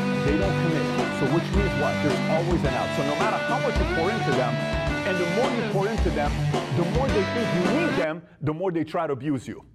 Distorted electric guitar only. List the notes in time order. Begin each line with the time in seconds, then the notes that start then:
Already playing: G2 D3 G3
0.13 G2 D3 G3
0.26 D3 G3
0.41 G2 D3 G3
0.82 D3 G3
0.95 G2 D3 G3
1.24 muted distorted electric guitar stroke
1.37 D3 G3
1.65 D3 G3
1.78 G2 D3 G3
1.92 muted distorted electric guitar stroke
2.06 G2 D3 G3
2.34 G2 D3 G3
2.48 D3 G3
2.64 D3 A3 D4
3.06 A3 D4
3.19 D3 A3 D4
3.49 muted distorted electric guitar stroke
3.61 A3 D4
3.88 A3 D4
4.02 D3 A3 D4
4.17 muted distorted electric guitar stroke
4.30 D3 A3 D4
4.58 D3 A3 D4
4.72 A3 D4
4.86 D3 A3 D4
5.26 A3 D4
5.39 D3 A3 D4
5.70 muted distorted electric guitar stroke
5.81 A3 D4
6.09 A3 D4
6.23 D3 A3 D4
6.38 muted distorted electric guitar stroke
6.50 D3 A3 D4
6.79 D3 A3 D4
6.92 A3 D4
7.06 G2 D3 G3
7.48 D3 G3
7.63 G2 D3 G3
7.93 muted distorted electric guitar stroke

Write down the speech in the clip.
They don't commit. So, which means what? There's always an out. So, no matter how much you pour into them, and the more you pour into them, the more they think you need them, the more they try to abuse you.